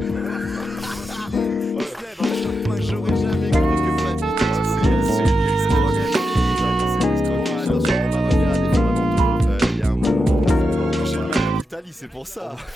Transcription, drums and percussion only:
1.80 snare
2.24 snare
2.65 mid tom
2.89 mid tom
3.09 floor tom
3.33 floor tom
3.52 kick, closed hi-hat, maracas
3.77 maracas
3.98 snare, closed hi-hat
4.18 maracas
4.37 finger snap, snare, closed hi-hat, maracas
4.64 maracas
4.83 kick, closed hi-hat
5.05 closed hi-hat, maracas
5.25 kick, closed hi-hat, maracas
5.48 maracas
5.69 kick, closed hi-hat, maracas
5.94 maracas
6.12 finger snap, snare, closed hi-hat, maracas
6.35 kick, maracas
6.56 closed hi-hat, maracas
6.79 closed hi-hat, maracas
7.01 closed hi-hat, maracas
7.25 maracas
7.46 snare, closed hi-hat
7.65 maracas
7.85 finger snap, snare, closed hi-hat, maracas
8.12 maracas
8.31 kick, closed hi-hat
8.53 closed hi-hat, maracas
8.72 kick, closed hi-hat, maracas
8.96 maracas
9.17 kick, closed hi-hat, maracas
9.40 kick, maracas
9.60 finger snap, snare, closed hi-hat, maracas
9.83 kick, maracas
10.03 closed hi-hat, maracas
10.27 kick, closed hi-hat, maracas
10.48 kick, closed hi-hat, maracas
10.72 maracas
10.93 snare, closed hi-hat
11.13 maracas
11.33 finger snap, snare, closed hi-hat, maracas

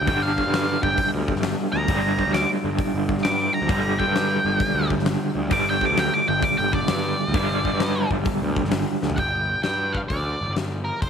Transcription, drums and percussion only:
0.07 kick, open hi-hat
0.38 kick
0.53 snare, open hi-hat
0.83 kick
0.97 kick, open hi-hat
1.28 kick
1.36 snare
1.43 snare, open hi-hat
1.88 kick, open hi-hat
2.19 kick
2.34 snare, open hi-hat
2.79 kick, open hi-hat
3.09 kick
3.18 snare
3.25 snare, open hi-hat
3.69 kick, open hi-hat
4.00 kick
4.15 snare, open hi-hat
4.60 kick, open hi-hat
4.90 kick
4.99 snare
5.06 snare, open hi-hat
5.51 kick, open hi-hat
5.81 kick
5.97 snare, open hi-hat
6.43 kick, open hi-hat
6.73 kick
6.88 snare, open hi-hat
7.34 kick, open hi-hat
7.65 kick
7.80 snare, open hi-hat
8.11 kick
8.25 kick, open hi-hat
8.56 kick
8.65 snare
8.71 snare, open hi-hat
9.02 snare
9.10 floor tom
9.17 kick, open hi-hat
9.63 snare, open hi-hat
9.95 kick
10.10 kick, open hi-hat
10.56 snare, open hi-hat
11.02 kick, open hi-hat

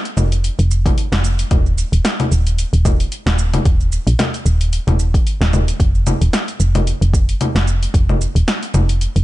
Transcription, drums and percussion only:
0.05 open hi-hat, shaker
0.17 low conga, shaker
0.32 open hi-hat, shaker
0.44 open hi-hat, shaker
0.59 open hi-hat, shaker
0.71 shaker
0.86 kick, open hi-hat, low conga, shaker
0.98 open hi-hat, shaker
1.12 snare, open hi-hat, shaker
1.24 shaker
1.39 open hi-hat, shaker
1.51 kick, open hi-hat, low conga, shaker
1.66 shaker
1.78 shaker
1.93 open hi-hat, shaker
2.05 snare, open hi-hat, shaker
2.20 open hi-hat, low conga, shaker
2.32 shaker
2.47 open hi-hat, shaker
2.58 open hi-hat, shaker
2.73 open hi-hat, shaker
2.85 kick, low conga, shaker
3.00 open hi-hat, shaker
3.12 open hi-hat, shaker
3.27 snare, open hi-hat, shaker
3.39 shaker
3.54 open hi-hat, low conga, shaker
3.65 kick, open hi-hat, shaker
3.81 shaker
3.92 shaker
4.07 open hi-hat, shaker
4.19 snare, open hi-hat, low conga, shaker
4.34 open hi-hat, shaker
4.46 shaker
4.61 open hi-hat, shaker
4.73 open hi-hat, shaker
4.88 open hi-hat, low conga, shaker
4.99 shaker
5.14 kick, open hi-hat, shaker
5.27 open hi-hat, shaker
5.42 snare, open hi-hat, shaker
5.53 low conga, shaker
5.68 open hi-hat, shaker
5.80 kick, open hi-hat, shaker
5.95 shaker
6.07 low conga, shaker
6.22 open hi-hat, shaker
6.33 snare, open hi-hat, shaker
6.48 open hi-hat, shaker
6.60 shaker
6.75 open hi-hat, low conga, shaker
6.87 open hi-hat, shaker
7.02 open hi-hat, shaker
7.14 kick, shaker
7.29 open hi-hat, shaker
7.41 open hi-hat, low conga, shaker
7.56 snare, open hi-hat, shaker
7.68 shaker
7.83 open hi-hat, shaker
7.94 kick, open hi-hat, shaker
8.09 low conga, shaker
8.21 shaker
8.36 open hi-hat, shaker
8.48 snare, open hi-hat, shaker
8.63 open hi-hat, shaker
8.74 low conga, shaker
8.89 open hi-hat, shaker
9.01 open hi-hat, shaker
9.16 open hi-hat, shaker

